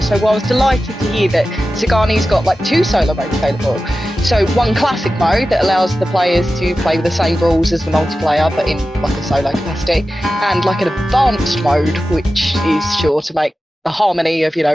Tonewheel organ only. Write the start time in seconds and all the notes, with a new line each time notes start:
0.00 D3 G3 C4 F4
0.14 G#5
0.42 F5
0.58 D3 G3 C4 F4
1.00 D3 G3 C4 D4
1.57 D3 G3 C4 F4
2.15 D3 G3 C4 F4
2.59 D3 G3 C4 D4
3.17 D3 G3 C4 F4
3.59 D3 G3 C4 G#4
3.89 A#5
4.06 G#5
4.17 D3 G3 C4 F4 G5
4.46 F5
4.61 D3 G3 C4 G4 D5
4.75 C5
5.19 D3 G3 C4 D4